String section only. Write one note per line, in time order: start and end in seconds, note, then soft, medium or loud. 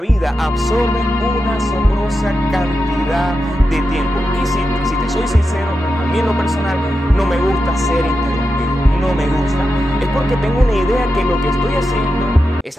0.09 5.31 C#3 medium
0.09 3.56 G#3 medium
0.09 1.82 A#3 medium
0.09 1.82 F4 medium
1.84 7.06 F#3 medium
1.84 3.58 D#4 medium
3.59 8.81 A#3 medium
3.59 5.33 F4 medium
5.35 12.31 C#3 medium
5.35 7.08 D#4 medium
7.10 8.83 G#3 medium
7.10 8.83 F4 medium
8.85 10.58 F#3 medium
8.85 10.58 G#3 medium
8.85 10.58 D#4 medium
10.60 12.61 F#3 medium
10.60 12.61 A#3 medium
10.60 12.34 F4 medium
12.35 12.61 C#3 medium
12.35 12.61 D#4 medium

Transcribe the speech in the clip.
vida absorben una asombrosa cantidad de tiempo. Y si, si, te soy sincero, a mí en lo personal no me gusta ser interrumpido, no me gusta. Es porque tengo una idea que lo que estoy haciendo es